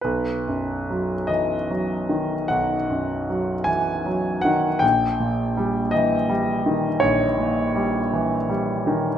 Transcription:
<<
  \new Staff \with { instrumentName = "Grand piano" } { \time 12/8 \key b \major \tempo 4. = 53 b'4. dis''4. fis''4. gis''4 fis''8 | g''4. dis''4. cis''2. | }
  \new Staff \with { instrumentName = "Grand piano" } { \clef bass \time 12/8 \key b \major b,,8 fis,8 fis8 e8 fis8 dis8 b,,8 fis,8 fis8 e8 fis8 dis8 | ais,,8 ais,8 g8 e8 g8 dis8 ais,,8 ais,8 g8 e8 g8 dis8 | }
>>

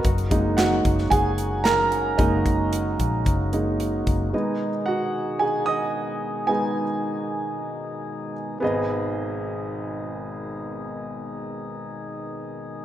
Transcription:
<<
  \new Staff \with { instrumentName = "Grand piano" } { \time 4/4 \key gis \minor \tempo 4 = 112 r4 <fis' fis''>4 <gis' gis''>4 <ais' ais''>4 | dis''2 r2 | r4 <fis' fis''>4 <gis' gis''>8 <dis'' dis'''>4. | <gis' gis''>2.~ <gis' gis''>8 r8 |
<b gis' dis''>1~ | <b gis' dis''>1 | }
  \new Staff \with { instrumentName = "Grand piano" } { \time 4/4 \key gis \minor r8 <gis ais dis'>2.~ <gis ais dis'>8 | <gis ais dis'>4. r4 <gis ais dis'>8 r4 | <gis b dis'>8 r2. r8 | <gis b dis'>8 r2. r8 |
gis,,1~ | gis,,1 | }
  \new Staff \with { instrumentName = "Tonewheel organ" } { \clef bass \time 4/4 \key gis \minor <cis fis ais dis' fis'>1~ | <cis fis ais dis' fis'>1 | <b, dis gis dis' gis'>1~ | <b, dis gis dis' gis'>1 |
<b, dis gis dis' gis'>1~ | <b, dis gis dis' gis'>1 | }
  \new Staff \with { instrumentName = "Fingered electric bass" } { \clef bass \time 4/4 \key gis \minor fis,,4. fis,,8 fis,,2 | fis,,4. ais,,8 fis,,4. fis,,8 | r1 | r1 |
r1 | r1 | }
  \new DrumStaff \with { instrumentName = "Drums" } \drummode { \time 4/4 <hh bd>16 hh16 <hh bd>8 <hc hh sn>8 <hh bd>16 sn16 <hh bd>8 hh8 <hc hh sn>8 hh8 | <hh bd>8 <hh bd>8 hh8 <hh bd>8 <hh bd>8 hh8 hh8 <hh bd>8 | r4 r4 r4 r4 | r4 r4 r4 r4 |
r4 r4 r4 r4 | r4 r4 r4 r4 | }
>>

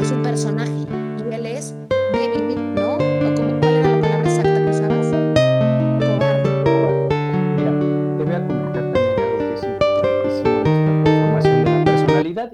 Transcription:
\new Staff \with { instrumentName = "Nylon-string guitar" } { \time 2/4 \key g \minor \tempo 4 = 69 << { <d a g' a'>4 <d a fis'>4 | c''16 bes'8. d''16 c''8. | bes'16 g'16 a'16 f'16 g'4 | ees''8. d''16 cis''16 a'16 ais'8 |
a'4. r8 | c''16 bes'8. d''16 c''8 a'16 | bes'8 a'8 g'16 f'16 g'16 bes'16 | } \\ { r2 | g,16 bes16 d'16 bes8 d16 d'16 bes16 | ees16 bes16 ees'16 bes8 ees'16 bes16 ees'16 | c16 a16 ees'16 a'16 cis16 g16 e'16 g'16 |
d16 fis16 d'16 fis'8 fis16 d'16 fis'16 | g,16 g16 d'16 g'8 g16 d'16 g'16 | ees16 g16 ees'16 g8 ees'16 g16 ees'16 | } >> }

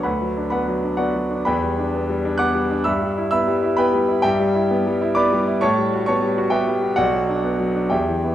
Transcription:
<<
  \new Staff \with { instrumentName = "Grand piano" } { \time 3/4 \key e \dorian \tempo 4 = 130 <b' fis'' b''>4 <b' fis'' b''>4 <fis' d'' fis''>4 | <b' g'' b''>2 <fis'' d''' fis'''>4 | <e'' b'' e'''>4 <e'' b'' e'''>4 <b' g'' b''>4 | \key b \minor <g' e'' g''>2 <d'' b'' d'''>4 |
<cis'' a'' cis'''>4 <cis'' a'' cis'''>4 <g' e'' g''>4 | <fis' d'' fis''>2 <g' e'' g''>4 | }
  \new Staff \with { instrumentName = "Grand piano" } { \time 3/4 \key e \dorian \tuplet 3/2 { d,8 fis8 d'8 b8 fis8 d'8 b8 fis8 d'8 } | \tuplet 3/2 { e,8 g8 d'8 b8 g8 d'8 b8 g8 d'8 } | \tuplet 3/2 { g,8 g8 e'8 b8 g8 e'8 b8 g8 e'8 } | \key b \minor \tuplet 3/2 { g,8 g8 e'8 b8 g8 e'8 b8 g8 e'8 } |
\tuplet 3/2 { a,8 g8 fis'8 b8 g8 fis'8 b8 g8 fis'8 } | \tuplet 3/2 { b,,8 fis8 d'8 b8 fis8 d'8 e,8 e8 <b e'>8 } | }
>>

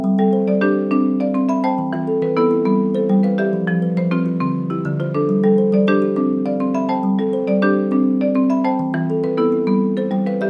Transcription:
<<
  \new Staff \with { instrumentName = "Kalimba" } { \time 12/8 \key g \mixolydian \tempo 4. = 137 <e'' g''>8 a'8 c''4 c''4. r8 f''4 b''8 g''8~ | g''8 f'8 a'4 a'8 e'4 r8 c''4 f''8 d''8~ | d''8 g'8 b'4 b'8 f'4 r8 g'4 c''8 a'8~ | a'8 a'8 c''4 c''8 g'4 r8 f''4 b''8 g''8~ |
g''8 a'8 c''4 c''4. r4. b''8 g''8~ | g''8 f'8 a'4 a'8 e'4 r8 c''4 f''8 d''8 | }
  \new Staff \with { instrumentName = "Kalimba" } { \clef bass \time 12/8 \key g \mixolydian g4 r8 g4 r8 c'4 r8 c'4 r8 | e4 r8 e4 r8 g4 r8 g4 r8 | f4 r8 f4 r8 d4 r8 d4 r8 | g4 r8 g4 r8 c'4 r8 c'4 r8 |
g4 r8 g4 r8 c'4 r8 c'4 r8 | e4 r8 e4 r8 g4 r8 g4 r8 | }
  \new Staff \with { instrumentName = "Marimba" } { \time 12/8 \key g \mixolydian << { r4. d''8 g'4. r8 d''4 e''8 a''8~ | a''4 r8 b'8 e'4. r8 a'4 b'8 e''8~ | e''4 r8 c''8 f'4. r8 e'4 f'4~ | f'8 r4 d''8 g'4. r8 d''4 e''8 a''8~ |
a''4 r8 d''8 g'4. r8 d''4 e''8 a''8~ | a''4 r8 b'8 e'4. r8 a'4 b'8 e''8 | } \\ { r8 g4 r8 d'4 d'8 r4 c'4 c''8~ | c''8 e4 r8 b4 b8 r4 g4 g'8~ | g'8 f4 r8 c'4 c'8 r4 d4 d'8~ | d'8 g4 r8 d'4 d'8 r4 c'4 c''8~ |
c''8 g4 r8 d'4 d'8 r4 c'4 c''8~ | c''8 e4 r8 b4 b8 r4 g4 g'8 | } >> }
>>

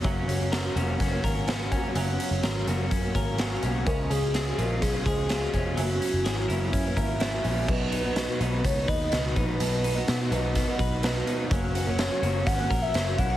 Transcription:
<<
  \new Staff \with { instrumentName = "Soft synth lead" } { \time 4/4 \key fis \major \tempo 4 = 126 r1 | r1 | ais'8 gis'4 ais'8 gis'2 | fis'2. r4 |
\key b \lydian b'2 cis''8 dis''4 b'8~ | b'4. r2 r8 | r4 cis''4 fis''8. e''8. fis''8 | }
  \new Staff \with { instrumentName = "Clean electric guitar" } { \time 4/4 \key fis \major fis8 cis'8 ais'8 fis'8 cis'8 ais'8 fis'8 cis'8 | fis8 cis'8 ais'8 fis'8 cis'8 ais'8 fis'8 cis'8 | cis8 cis'8 gis'8 eis'8 cis'8 gis'8 eis'8 cis'8 | fis8 cis'8 gis'16 ais'16 e'8 cis'8 ais'8 e'8 cis'8 |
\key b \lydian b,8 dis'8 b8 dis'8 b8 b'8 b8 dis'8 | b,8 dis'8 b8 dis'8 b8 b'8 b8 dis'8 | fis8 fis'8 cis'8 fis'8 cis'8 ais'8 cis'8 e'16 fis'16 | }
  \new Staff \with { instrumentName = "Twelve-string acoustic guitar" } { \clef bass \time 4/4 \key fis \major <fis, cis fis ais cis'>4. <cis fis ais cis'>8. <fis ais cis'>16 <cis fis ais cis'>8 <cis fis ais cis'>8 <cis fis ais cis'>8 | <fis, cis fis ais cis'>4. <cis fis ais cis'>8. <fis ais cis'>16 <cis fis ais cis'>8 <cis fis ais cis'>8 <cis fis ais cis'>8 | <cis eis gis cis'>4. <cis eis gis cis'>8. <eis gis cis'>16 <cis eis gis cis'>8 <cis eis gis cis'>8 <cis eis gis cis'>8 | <fis, cis e ais cis'>4. <cis e ais cis'>8. <e ais cis'>16 <cis e ais cis'>8 <cis e ais cis'>8 <cis e ais cis'>8 |
\key b \lydian <b, fis b dis'>8. <b, fis b dis'>8. <b, fis b dis'>8. <fis b dis'>8. <b, fis b dis'>4 | <b, fis b dis'>8. <b, fis b dis'>8. <b, fis b dis'>8. <fis b dis'>8. <b, fis b dis'>4 | <cis fis ais cis'>8. <fis, cis fis ais cis'>8. <cis fis ais cis'>8. <fis ais cis'>8. <cis fis ais cis'>4 | }
  \new Staff \with { instrumentName = "Picked electric bass" } { \clef bass \time 4/4 \key fis \major fis,,8 fis,,4 eis,,8 fis,,8 gis,,4 eis,,8 | fis,,8 r16 fis,,16 gis,,8 fis,,8 fis,8 gis,,4 b,,8 | cis,8 cis,4 ais,,8 b,,8 cis,4 eis,,8 | fis,,8 r16 fis,,16 gis,,8 fis,,8 fis,8 gis,,4 ais,,8 |
\key b \lydian b,,4~ b,,16 r16 b,,8 cis,8 dis,8 cis,8 ais,,8 | b,,4 b,8 b,,8. r16 b,,4 r8 | fis,,4~ fis,,16 r16 fis,,8 gis,,8 ais,,8 fis,,8 b,,8 | }
  \new DrumStaff \with { instrumentName = "Drums" } \drummode { \time 4/4 <hh bd>8 hh8 <hh sn>8 hh8 <hh bd sn>8 <hh bd>8 <hh sn>8 <hh bd>8 | hh8 hh8 <hh sn>8 hh8 <hh bd>8 <hh bd>8 <hh sn>8 hh8 | <hh bd>8 hh8 <hh sn>8 hh8 <hh bd sn>8 <hh bd>8 <hh sn>8 <hh bd>8 | hh8 hh8 <hh sn>8 hh8 <hh bd>8 <hh bd>8 <hh sn>8 hho8 |
<cymc bd>8 hh8 <hh sn>8 hh8 <hh bd>8 <hh bd>8 <hh sn>8 <hh bd>8 | hh8 hh8 <hh sn>8 hh8 <hh bd sn>8 <hh bd>8 <hh sn>8 hh8 | <hh bd>8 hh8 <hh sn>8 hh8 <hh bd sn>8 <hh bd>8 <hh sn>8 <hh bd>8 | }
>>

